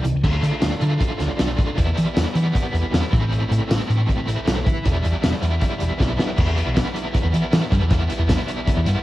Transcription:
0.04 C2 C3 E3, closed hi-hat
0.14 C#2
0.23 D2 D3 A3 D4 F4, kick, crash
0.43 D3, closed hi-hat
0.62 D2, snare, closed hi-hat, tambourine
0.81 D3 A3 D4 F4, closed hi-hat
1.01 kick, closed hi-hat
1.20 D2, snare, closed hi-hat
1.39 B1 D3 A3 D4 F4, snare, closed hi-hat, tambourine
1.59 kick, closed hi-hat
1.77 E2 E3 G3 B3 E4, kick, closed hi-hat
1.97 E3, closed hi-hat
2.17 E2, snare, closed hi-hat, tambourine
2.35 E3 G3 B3 E4, closed hi-hat
2.55 kick, closed hi-hat
2.74 E2, closed hi-hat
2.93 E2 E3 G3 B3 E4, snare, closed hi-hat, tambourine
3.13 A1 A2 E3 A3 C4 E4, kick, closed hi-hat
3.33 closed hi-hat
3.51 A2, closed hi-hat
3.70 A1 A2 E3 A3 C4 E4, snare, closed hi-hat, tambourine
3.90 A2, closed hi-hat
4.09 kick, closed hi-hat
4.27 A1 A2 E3 A3 C4 E4, closed hi-hat
4.47 B1, snare, closed hi-hat, tambourine
4.66 kick, closed hi-hat
4.85 E1 E3 G3 B3 E4, kick, closed hi-hat
5.05 E2, closed hi-hat
5.23 E1, snare, closed hi-hat, tambourine
5.42 E2 E3 G3 B3 E4, closed hi-hat
5.61 kick, closed hi-hat
5.80 E1, closed hi-hat
5.99 B1 E3 G3 B3 E4, kick, snare
6.19 snare
6.37 E2 E3 G3 B3 E4, kick, crash
6.58 G3 B3 E4, closed hi-hat
6.67 B1
6.76 E3 G3 B3 E4, kick, snare, closed hi-hat, tambourine
6.96 closed hi-hat
7.15 kick, closed hi-hat
7.24 E2
7.34 E3 G3 B3 E4, closed hi-hat
7.53 E3 G3 B3 E4, snare, closed hi-hat, tambourine
7.72 G2 G3 B3 E4, kick, closed hi-hat
7.82 E2
7.91 E2 E3 G3 B3 E4, kick, closed hi-hat
8.10 G3 B3 E4, closed hi-hat
8.19 E2
8.29 E3 G3 B3 E4, kick, snare, closed hi-hat, tambourine
8.48 closed hi-hat
8.67 kick, closed hi-hat
8.77 E2
8.86 G2 G3 B3 E4, closed hi-hat

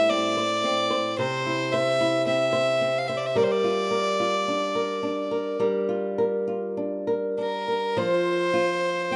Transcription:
Already playing: A2 G3 E4 C5 E5
0.10 C4 D5
0.37 C5
0.64 C4
0.91 C5
1.18 C3 C5
1.46 E4
1.72 C5 E5
2.01 E4
2.26 C4 E5
2.53 C5
2.81 C4
2.98 F5
3.08 C5 E5
3.17 D5
3.26 E5
3.35 G3 A#4 D5
3.44 C5
3.52 D5
3.64 F4
3.91 A#4
4.20 F4
4.48 D4
4.75 A#4
5.03 D4
5.31 A#4
5.60 G3 A#4
5.89 F4
6.18 A#4
6.48 F4
6.77 D4
7.07 A#4
7.38 D4 A#4
7.68 A#4
7.97 F3 C5
8.54 F4
9.11 C4 G5

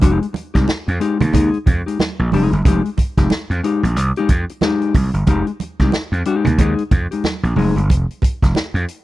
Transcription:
0.01 F1 G#3 D#4 G4, kick, closed hi-hat, muted conga
0.22 muted clean electric guitar stroke, closed hi-hat
0.33 muted clean electric guitar stroke, closed hi-hat, muted conga
0.54 C2 G#3 D#4 G4, kick, snare, closed hi-hat
0.68 snare, high conga
0.87 F2, muted clean electric guitar stroke, closed hi-hat
1.00 G#3 D#4 G4, closed hi-hat
1.20 D#2, muted clean electric guitar stroke, closed hi-hat, low conga
1.33 D#2 G#3 D#4 G#4, kick, closed hi-hat, muted conga, low conga
1.54 closed hi-hat
1.66 F2, muted clean electric guitar stroke, kick, closed hi-hat, muted conga, low conga
1.86 G#3 D#4 G4, closed hi-hat
1.99 snare, high conga
2.19 A#1, muted clean electric guitar stroke
2.32 F1 G#3 D#4 G#4, open hi-hat, high conga
2.52 G1, muted clean electric guitar stroke, closed hi-hat
2.65 F1 G#3 D#4 G4, kick, closed hi-hat, muted conga
2.84 muted clean electric guitar stroke, closed hi-hat
2.97 muted clean electric guitar stroke, kick, closed hi-hat, muted conga
3.17 F1 G#3 D#4 G4, kick, snare, closed hi-hat
3.30 muted slap bass stroke, snare, high conga
3.50 F2, muted clean electric guitar stroke, closed hi-hat
3.63 G#3 D#4 G4, closed hi-hat
3.83 A#1, muted clean electric guitar stroke, closed hi-hat
3.96 C2, muted clean electric guitar stroke, closed hi-hat, muted conga
4.16 G#3 D#4 G4, closed hi-hat
4.29 F2, kick, closed hi-hat, muted conga
4.49 muted clean electric guitar stroke, closed hi-hat
4.61 G#3 D#4 G4, snare, high conga
4.82 closed hi-hat
4.95 C2, kick, open hi-hat, high conga
5.14 G1, muted clean electric guitar stroke, closed hi-hat
5.27 F1 G#3 D#4 G4, kick, closed hi-hat, muted conga
5.47 muted clean electric guitar stroke, closed hi-hat
5.60 muted clean electric guitar stroke, closed hi-hat, muted conga
5.79 C2 G#3 D#4 G4, kick, snare, closed hi-hat
5.92 snare, high conga
6.12 F2, muted clean electric guitar stroke, closed hi-hat
6.25 G#3 D#4 G4, closed hi-hat
6.45 D#2, muted clean electric guitar stroke, closed hi-hat, low conga
6.58 D#2 G#3 D#4 G#4, kick, closed hi-hat, low conga
6.79 closed hi-hat
6.91 F2, muted clean electric guitar stroke, kick, closed hi-hat, muted conga, low conga
7.11 G#3 D#4 G4, closed hi-hat
7.24 snare, high conga
7.43 A#1, muted clean electric guitar stroke, closed hi-hat
7.56 F1 G#3 D#4 G#4, open hi-hat, high conga
7.76 G1, muted clean electric guitar stroke, closed hi-hat
7.90 F1, kick, closed hi-hat, muted conga
8.11 closed hi-hat
8.22 kick, closed hi-hat, muted conga
8.42 F1, kick, snare, closed hi-hat
8.55 snare, high conga
8.74 F2, closed hi-hat
8.88 closed hi-hat

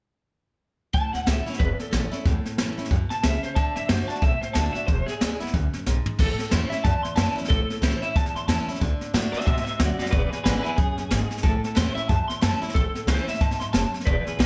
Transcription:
0.93 A1 A2 A5, kick, snare
1.13 D2 F#5, snare
1.26 C#2 E3 A3 C#4 E4 E5, snare, hi-hat pedal
1.46 C#4 E4 C#5, muted upright bass stroke, snare
1.53 snare
1.59 F#1 E2 B4, kick, snare
1.79 A4, snare
1.91 A1 E3 A3 C#4 E4, snare, hi-hat pedal
2.11 C#4 E4, muted upright bass stroke, snare
2.25 E2 A2, kick, snare
2.45 muted upright bass stroke, snare
2.58 F#2 E3 A3 C#4 E4, snare, hi-hat pedal
2.77 F#2 C#4 E4, snare
2.85 snare
2.91 F#2 B2, kick, snare
3.10 A5, muted upright bass stroke, snare
3.23 C#2 C#3 E5, snare, hi-hat pedal
3.43 C5, muted upright bass stroke, snare
3.55 D2 D3 A5, kick, snare
3.76 F#2 E5, snare
3.89 F#2 D3 A3 D4 F#4 C5, snare, hi-hat pedal
4.08 D4 F#4 A5, muted upright bass stroke, snare
4.15 snare
4.22 B1 A2 E5, kick, snare
4.41 C5, muted upright bass stroke, snare
4.53 D2 D3 A3 D4 F#4 A5, snare, hi-hat pedal
4.73 D4 F#4 E5, snare
4.87 E1 E2 C5, kick, snare
5.06 G#4, muted upright bass stroke, snare
5.20 D2 D3 G#3 B3 E4, snare, hi-hat pedal
5.40 C#2 B3 E4, snare
5.47 snare
5.54 D2 F#2, kick, snare
5.73 snare
5.86 B1 G#2, snare, hi-hat pedal
6.06 muted upright bass stroke, floor tom
6.19 A1 A2 A4, kick, snare, crash
6.39 snare
6.51 E2 E3 A3 C#4 E4 C5, snare, hi-hat pedal
6.70 C#4 E4 E5, muted upright bass stroke, snare
6.84 E2 F#2 A5, kick, snare
7.03 C6, muted upright bass stroke, snare
7.16 F#2 E3 A3 C#4 E4 A5, snare, hi-hat pedal
7.36 C#4 E4, muted upright bass stroke, snare
7.44 A4, snare
7.49 A1 A2, kick, snare
7.68 muted upright bass stroke, snare
7.82 C#2 E3 A3 C#4 E4 C5, snare, hi-hat pedal
8.01 C#4 E4 E5, muted upright bass stroke, snare
8.16 E2 A5, kick, snare
8.26 snare
8.35 F#2 C6, snare
8.48 E2 E3 A3 C#4 E4 A5, snare, hi-hat pedal
8.67 C#4 E4, muted upright bass stroke, snare
8.75 snare
8.81 D2 D3, kick, snare
9.00 muted upright bass stroke, snare
9.14 A2 D3 A3 D4 F#4, snare, hi-hat pedal
9.32 C5 E5, muted upright bass stroke, snare
9.41 snare
9.45 G#2 B2 C5 E5, kick, snare
9.57 snare
9.64 C5 E5, muted upright bass stroke, snare
9.79 D2 F#2 F#4 D5, snare, hi-hat pedal
9.99 F#4 D5, muted upright bass stroke, snare
10.06 snare
10.11 E1 E2 B4 D5, kick, snare
10.30 G#4 B4, muted upright bass stroke, snare
10.44 G#1 D3 G#3 B3 E4 G#4 B4, snare, hi-hat pedal
10.63 B3 E4 G#4 B4, snare
10.78 B1 F#2 G#4, kick, snare
10.97 C#2, snare
11.10 G#1 G#2, snare, hi-hat pedal
11.30 muted upright bass stroke, snare
11.37 snare
11.43 A1 A2 A4, kick, snare
11.63 muted upright bass stroke, snare
11.75 E2 E3 A3 C#4 E4 C5, snare, hi-hat pedal
11.95 C#4 E4 E5, muted upright bass stroke, snare
12.09 E2 F#2 A5, kick, snare
12.28 C6, muted upright bass stroke, snare
12.41 F#2 E3 A3 C#4 E4 A5, snare, hi-hat pedal
12.62 C#4 E4, muted upright bass stroke, snare
12.69 snare
12.74 A1 A2 A4, kick, snare
12.94 muted upright bass stroke, snare
13.07 C#2 E3 A3 C#4 E4 C5, snare, hi-hat pedal
13.27 C#4 E4 E5, muted upright bass stroke, snare
13.34 snare
13.41 E2 G#2 A5, kick, snare
13.51 snare
13.59 F#2 C6, snare
13.73 F#1 F#2 A5, snare, hi-hat pedal
13.92 muted upright bass stroke, snare
14.00 snare
14.05 E1 E2 B4 D5, kick, snare
14.25 G#4 B4, muted upright bass stroke, snare
14.39 B1 D3 G#3 B3 E4 G#4 B4, snare, hi-hat pedal

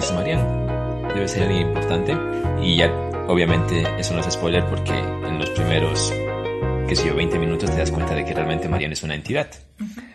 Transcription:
Already playing: C#2 B3 D#4 F4 G#4
0.00 D#4 F4 G#4 B4 D#5
0.34 B1 D#4 F4 G#4 B4
0.68 D#4 F4 G#4 B4
1.03 D#4 F4 G#4 B4
1.10 B4
1.39 G#1 D#4 F4 G#4 B4
1.74 D#4 F4 G#4 B4
2.09 D#4 F4 G#4 B4
2.43 F1 D#4 F4 G#4 B4
2.78 D#4 F4 G#4 B4
3.13 D#4 F4 G#4 A#4
3.48 G#1 C4 D#4 F#4 A#4 C5
3.83 D#4 F#4 A#4 C5 D#5
4.18 D#4 F#4 A#4 C5
4.53 F#1 D#4 F#4 A#4 C5
4.88 D#4 F#4 A#4 C5
5.22 D#4 F#4 A#4 C5
5.42 C5
5.57 G#1 D#4 F#4 A#4 D#5
5.78 A#4
5.93 D#4 F#4 A#4 C5
6.12 C5
6.26 D#4 F#4 A#4 C5
6.45 A#4
6.61 C2 D#4 F#4 A#4 C5
6.96 D#4 F#4 G#4 A#4 C5
7.31 D#4 F#4 A#4 C5
7.65 D#2 C#4 F4 F#4 A#4 C#5
8.00 F4 F#4 A#4 C#5
8.35 F4 F#4 A#4 C#5
8.71 F#2 F4 F#4 A#4 C#5

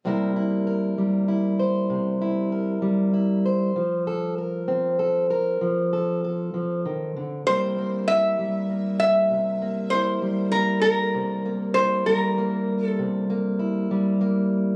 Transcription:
0.05 C3 G3 A#3 E4 A#4
0.36 E4
0.67 A#4
0.98 G3
1.28 E4
1.60 C5
1.90 C3
2.22 E4
2.52 A#4
2.82 G3
3.14 E4
3.46 C5
3.76 F3
4.07 A4
4.38 A#4
4.68 C4
4.99 A4
5.30 A#4
5.61 F3
5.93 A4
6.24 A4
6.54 F3
6.86 D#3
7.17 D3
7.47 C3 G3 A#3 E4 A#4 C5
7.78 A#3
8.08 E4 E5
8.39 G3
8.70 A#3
9.00 E5
9.30 C3
9.62 A#3
9.90 E4 C5
10.22 G3
10.52 A#3 A#4
10.81 A#4
11.15 C3
11.45 A#3
11.74 E4 C5
12.06 G3 A#4
12.38 A#3
12.84 A4
12.99 C3
13.30 A#3
13.59 E4
13.91 G3
14.21 A#3

